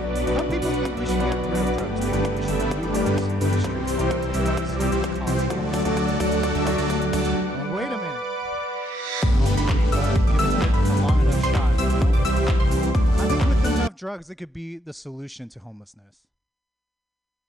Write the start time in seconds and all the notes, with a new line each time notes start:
Already playing: B1 B2 F#3 B3 D4 F#4 B4 D5 F#5 D6, riser
0.16 open hi-hat
0.26 B1 B2 F#3 B3 D4 F#4 B4 D5, closed hi-hat
0.39 kick, closed hi-hat
0.50 closed hi-hat
0.62 B1 F#3 B3 D4 B4 F#5, open hi-hat
0.74 closed hi-hat
0.85 kick, closed hi-hat
0.97 B1 F#3 B3 D4 B4 E5, closed hi-hat
1.08 B1 F#3 B3 D4 B4 F#5, open hi-hat
1.20 B2 F#3 B3 D4 B4, closed hi-hat
1.32 kick, closed hi-hat
1.43 B1 F#3 B3 D4 B4 D5, closed hi-hat
1.54 F#3 B3 D4 F#4, open hi-hat
1.67 closed hi-hat
1.78 G1 G2 D3 A3 B3 D4 G4 B4 G5 A5, kick, closed hi-hat, shaker
2.02 open hi-hat, shaker
2.12 G1 G2 D3 A3 B3 D4 G4 B4, closed hi-hat, shaker
2.25 kick, closed hi-hat, shaker
2.36 closed hi-hat
2.48 G1 D3 A3 B3 G4 E5, open hi-hat, shaker
2.60 closed hi-hat, shaker
2.71 kick, closed hi-hat, shaker
2.83 G1 D3 A3 B3 G4 D5, closed hi-hat
2.93 G2 A3 B3 D4 G4, open hi-hat, shaker
3.06 G2 D3 A3 B3 G4 B4, closed hi-hat, shaker
3.18 kick, closed hi-hat, shaker
3.29 closed hi-hat
3.41 G2 D3 A3 B3 G4 B4, open hi-hat, shaker
3.53 closed hi-hat, shaker
3.64 C2 C3 E3 G3 C4 E4 G4 C5 E5 E6, kick, closed hi-hat, shaker
3.88 open hi-hat, shaker
3.98 C2 C3 E3 G3 C4 E4 G4 C5, closed hi-hat, shaker
4.11 kick, closed hi-hat, shaker
4.22 closed hi-hat
4.34 C2 E3 G3 C4 G4 E5, open hi-hat, shaker
4.46 closed hi-hat, shaker
4.57 kick, closed hi-hat, shaker
4.69 C2 E3 G3 C4 G4 D5, closed hi-hat
4.79 C3 G3 C4 E4 G4, open hi-hat, shaker
4.92 C2 E3 G3 C4 G4 C5, closed hi-hat, shaker
5.04 kick, closed hi-hat, shaker
5.15 closed hi-hat
5.27 C2 E3 G3 C4 G4 C5, open hi-hat, shaker
5.39 closed hi-hat, shaker
5.50 D2 F#3 A3 D4 F#4 A4 D5 F#5 D6, kick, closed hi-hat, shaker
5.74 kick, open hi-hat, shaker
5.84 D2 F#3 A3 D4 F#4 A4 D5, closed hi-hat, shaker
5.97 kick, closed hi-hat, shaker
6.08 closed hi-hat
6.20 D2 F#3 A3 D4 A4 F#5, kick, open hi-hat, shaker
6.32 closed hi-hat, shaker
6.43 kick, closed hi-hat, shaker
6.55 D2 F#3 A3 D4 A4 E5, closed hi-hat
6.65 F#3 A3 D4 F#4, kick, open hi-hat, shaker
6.78 D2 F#3 A3 D4 A4 D5, closed hi-hat, shaker
6.90 kick, closed hi-hat, shaker
7.02 closed hi-hat
7.13 D2 F#3 A3 D4 A4 D5, kick, open hi-hat, shaker
7.25 closed hi-hat, shaker
7.36 B4 D5 D6
8.29 reverse cymbal
9.22 G1 D3 A3 B3 G4 A4 B4 D5 G5 B5, kick, closed hi-hat, crash, impact, shaker
9.34 closed hi-hat
9.46 open hi-hat, shaker
9.57 G1 D3 A3 B3 G4 B4 B5, closed hi-hat, shaker
9.69 kick, clap, closed hi-hat, shaker
9.81 closed hi-hat
9.92 G1 D3 A3 B3 G4 E5 E6, open hi-hat, shaker
10.04 closed hi-hat, shaker
10.16 kick, closed hi-hat, shaker
10.27 G1 D3 A3 B3 G4 D5 D6, closed hi-hat
10.39 G1 D3 A3 B3 G4 E5 E6, open hi-hat, shaker
10.50 closed hi-hat, shaker
10.62 kick, clap, closed hi-hat, shaker
10.74 G2 D3 A3 B3 G4 B4 B5, closed hi-hat
10.85 open hi-hat, shaker
10.97 closed hi-hat, shaker
11.09 C2 E3 G3 C4 E4 G4 C5 C6, kick, closed hi-hat, shaker
11.20 closed hi-hat
11.32 open hi-hat, shaker
11.43 C2 E3 G3 C4 G4 C5 C6, closed hi-hat, shaker
11.55 kick, clap, closed hi-hat, shaker
11.67 closed hi-hat
11.78 C2 E3 G3 C4 G4 E5 E6, open hi-hat, shaker
11.90 closed hi-hat, shaker
12.02 kick, closed hi-hat, shaker
12.13 C2 E3 G3 C4 G4 D5 D6, open hi-hat
12.25 C2 E3 G3 C4 G4 E5 E6, open hi-hat, shaker
12.36 closed hi-hat, shaker
12.48 kick, clap, closed hi-hat, shaker
12.60 C2 E3 G3 C4 G4 C5 C6, closed hi-hat
12.71 open hi-hat, shaker
12.83 closed hi-hat, shaker
12.95 D2 F#3 A3 D4 F#4 A4 D5 A5 D6, kick, closed hi-hat, shaker
13.06 closed hi-hat
13.18 open hi-hat, shaker
13.29 D2 F#3 A3 D4 A4 D5 D6, closed hi-hat, shaker
13.41 kick, clap, closed hi-hat, shaker
13.53 closed hi-hat
13.64 D2 F#3 A3 D4 A4 F#5 F#6, open hi-hat, shaker
13.76 closed hi-hat, shaker